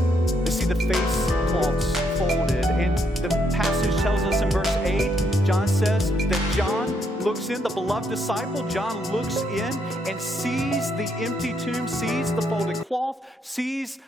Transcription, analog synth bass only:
0.00 0.29 E2 loud
0.27 0.54 F#1 medium
0.61 1.15 A1 medium
1.14 1.57 E1 medium
1.62 2.08 E1 loud
2.15 2.58 E1 medium
2.63 2.98 B1 loud
2.97 3.24 D1 medium
3.30 3.85 E1 medium
3.83 4.26 G1 medium
4.32 4.78 G1 loud
4.85 5.28 G1 medium
5.33 5.60 G2 loud
5.67 6.02 G2 medium
6.00 6.55 G1 medium
6.53 6.65 D2 loud

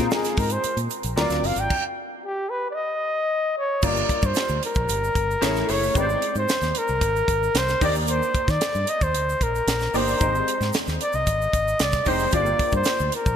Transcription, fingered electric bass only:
0.38 0.57 G#2 medium
0.64 muted fingered electric bass stroke soft
0.77 0.87 A#2 medium
1.04 1.14 A#1 medium
1.17 1.27 D2 medium
1.30 1.40 D2 medium
1.43 1.53 F#1 loud
1.56 1.66 G#1 medium
3.83 4.02 G1 loud
4.23 4.32 G2 loud
4.49 4.59 D2 medium
4.76 4.85 A#1 medium
4.89 5.08 G1 medium
5.15 5.35 G1 medium
5.42 5.62 A1 loud
5.69 5.88 F#1 medium
5.95 6.15 G#1 loud
6.35 6.45 G#2 loud
6.62 6.71 D#2 medium
6.89 6.99 C2 medium
7.01 7.21 G#1 loud
7.28 7.48 G#1 medium
7.54 7.74 C2 medium
7.81 8.20 D#2 medium
8.48 8.58 D#3 loud
8.75 8.84 G2 medium
9.01 9.14 D#2 medium
9.14 9.34 D2 loud
9.40 9.60 A#1 medium
9.67 9.87 A#1 loud
9.94 10.13 G1 medium
10.21 10.40 G#1 loud
10.61 10.70 G#2 loud
10.88 10.97 D#2 medium
11.14 11.23 C2 medium
11.27 11.46 G#1 loud
11.53 11.72 G#1 medium
11.80 11.99 C2 medium
12.06 12.26 F1 medium
12.33 12.53 G1 loud
12.72 12.82 G2 loud
13.00 13.10 D2 medium
13.26 13.35 A#1 medium

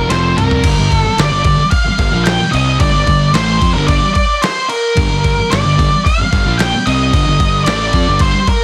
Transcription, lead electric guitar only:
0.00 0.33 A#4 medium
0.10 0.38 C5 medium
0.37 0.94 A#4 medium
0.94 1.20 A4 medium
1.20 1.70 D5 loud
1.71 2.22 F5 loud
2.24 2.50 G5 medium
2.52 2.80 D#5 medium
2.80 3.36 D5 loud
3.34 3.73 C5 loud
3.74 3.87 A#4 medium
3.87 4.13 D5 loud
4.14 4.40 D5 loud
4.42 4.69 C5 medium
4.69 5.53 A#4 loud
5.51 6.01 D5 loud
6.05 6.60 F5 loud
6.58 6.86 G5 loud
6.86 7.64 D#5 loud
7.64 8.21 D5 medium
8.21 8.49 C5 loud
8.49 8.64 A#4 medium

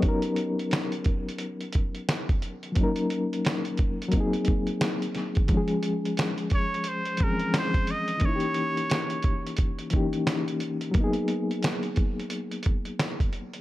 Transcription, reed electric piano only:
0.00 2.69 F#3 medium
0.00 2.70 B3 medium
0.00 2.72 C#4 medium
0.00 0.24 G4 medium
0.00 0.23 C#5 medium
0.05 2.73 D#4 medium
0.05 2.75 A#4 medium
2.72 2.82 F3 medium
2.72 4.09 A#3 medium
2.77 4.07 F#3 medium
2.77 4.10 C#4 medium
2.77 4.12 D#4 medium
2.83 4.14 A#4 medium
4.08 5.44 F#3 medium
4.08 5.46 A#3 medium
4.14 5.47 C4 medium
4.14 5.49 D#4 medium
4.20 5.50 G#4 medium
5.45 5.55 D#3 medium
5.45 7.15 G#3 medium
5.51 7.17 F3 medium
5.51 7.19 C#4 medium
5.57 7.20 G#4 medium
7.18 7.27 E3 soft
7.18 8.22 G#3 soft
7.18 8.22 C4 soft
7.23 8.24 F3 medium
7.23 8.22 C#4 soft
7.23 8.24 G#4 medium
8.17 9.86 E3 medium
8.17 9.88 A#3 medium
8.23 9.89 C#4 soft
8.23 9.91 D#4 soft
8.29 8.34 E4 medium
8.36 9.95 G4 medium
9.91 10.94 E3 medium
9.91 10.93 A#3 medium
9.91 10.95 C#4 medium
9.95 10.96 D#4 medium
9.95 10.96 G4 medium
10.91 13.61 F#3 medium
10.91 13.61 A#3 medium
10.97 13.61 B3 medium
10.97 13.61 D#4 medium
11.04 13.61 G#4 medium

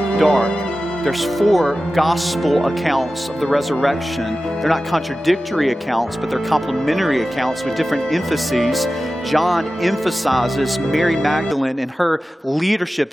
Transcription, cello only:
0.00 0.68 G3 medium
0.66 1.75 F3 medium
1.75 2.87 F3 medium
2.85 5.52 E3 soft
6.07 6.92 A3 medium
6.90 7.18 D4 medium
7.17 8.22 C4 medium
8.21 8.47 B3 medium
8.46 8.74 D4 medium
8.73 9.00 C4 medium
8.98 9.27 B3 medium
9.25 10.31 A3 medium
10.32 11.51 G3 medium

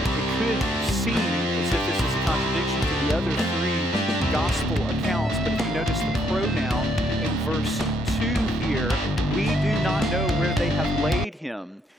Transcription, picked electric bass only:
0.05 0.57 C2 loud
0.61 0.86 D2 loud
0.89 1.14 C2 medium
1.16 1.67 F2 medium
1.72 1.97 G2 loud
1.99 2.25 C2 medium
2.28 2.79 C2 loud
2.82 3.08 D2 medium
3.10 3.36 C2 medium
3.38 3.89 F2 medium
3.94 4.19 G2 loud
4.21 4.46 C2 medium
4.49 4.71 D1 medium
4.76 4.98 D1 medium
5.03 5.25 D1 medium
5.32 5.54 F1 medium
5.60 5.82 A1 medium
5.88 6.09 A1 medium
6.15 6.37 D1 medium
6.41 6.64 D1 medium
6.71 6.93 D1 medium
6.99 7.20 D1 medium
7.24 7.69 D1 medium
7.80 8.02 D1 medium
8.08 8.30 D1 medium
8.36 8.58 D1 medium
8.63 8.86 F1 medium
8.91 9.13 G1 loud
9.18 9.40 G1 medium
9.47 9.69 G1 medium
9.73 9.95 A#1 medium
9.99 10.22 D1 medium
10.30 10.52 D2 medium
10.57 10.79 G1 medium
10.84 11.06 G1 medium
11.13 11.24 G1 medium

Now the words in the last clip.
It could seem as if this is a contradiction to the other three gospel accounts, but if you notice the pronoun in verse 2 here, we do not know where they have laid him.